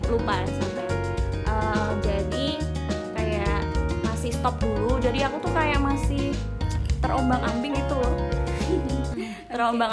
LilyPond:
<<
  \new Staff \with { instrumentName = "Upright piano" } { \time 4/4 \key des \mixolydian \tempo 4 = 105 <ges' des''>16 <ees' ces''>8. <ges' des''>16 <f' des''>16 <des' bes'>4 <ces' aes'>8 <des' bes'>16 <ges' des''>8. | <ges' ees''>4 <ges' ees''>4 <ees' bes'>8 <des' bes'>4 r8 | <aes' des''>16 <ees' ces''>16 <des' bes'>8 <ces' aes'>8 <des' bes'>4. r4 | r8 <aes' f''>8 <aes' ees''>8 <f' des''>8 <f' ces''>8 <des' bes'>8 <des' aes'>8. r16 | }
  \new Staff \with { instrumentName = "Upright piano" } { \time 4/4 \key des \mixolydian <ges bes des'>8 r2. <ges bes ees'>8~ | <ges bes ees'>4 <ges bes ees'>8 r2 r8 | <aes bes ces'>4. <aes bes ces'>8 r2 | r4. <f aes des'>8 r2 | }
  \new Staff \with { instrumentName = "Steel-string acoustic guitar" } { \time 4/4 \key des \mixolydian r16 ees'16 r16 des'16 r8 f'8 r16 ees'16 r16 f'16 r8 ees'16 r16 | r16 ees'16 r16 des'16 r8 f'8 r16 ees'16 r16 f'16 r8 des'16 r16 | r16 ees'16 r16 des'16 r8 f'8 r16 ees'16 r16 f'16 r8 ees'16 r16 | r16 ees'16 r16 des'16 r8 f'8 r16 ees'16 r16 f'16 r8 des'16 r16 | }
  \new Staff \with { instrumentName = "Fingered electric bass" } { \clef bass \time 4/4 \key des \mixolydian ges,,8 ges,,8. r16 ges,,8 ges,,8 ges,,8 ges,,8 ees,8~ | ees,8 ees,8. r16 ees,8 ees,8 ees,8 ees,8 ees,8 | aes,,8 aes,,8. r16 aes,,8 aes,,8 aes,,8 aes,,8 aes,,8 | des,8 des,8. r16 des,8 des,8 des,8 des,8 des,8 | }
  \new DrumStaff \with { instrumentName = "Drums" } \drummode { \time 4/4 <hh bd>8 hh16 hh16 sn16 hh16 hh16 hh16 <hh bd>16 hh16 <hh bd>16 hh16 sn16 hh16 <hh bd>16 hh16 | hh16 hh16 hh16 hh16 sn16 hh16 hh16 hh16 <hh bd>8 <hh bd>16 hh16 sn16 hh16 hh16 hh16 | <hh bd>8 <hh bd>16 hh16 sn8 hh16 hh16 <hh bd>8 <hh bd>16 <hh sn>16 sn8 toml16 tomfh16 | <hh bd>16 hh16 hh16 hh16 sn16 hh16 hh16 hh16 <hh bd>8 <hh bd>16 hh16 sn8 hh16 hh16 | }
>>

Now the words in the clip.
lupa sampean Eh, jadi kayak masih stop dulu. Jadi aku tuh kayak masih terombang ambing gitu loh. Terombang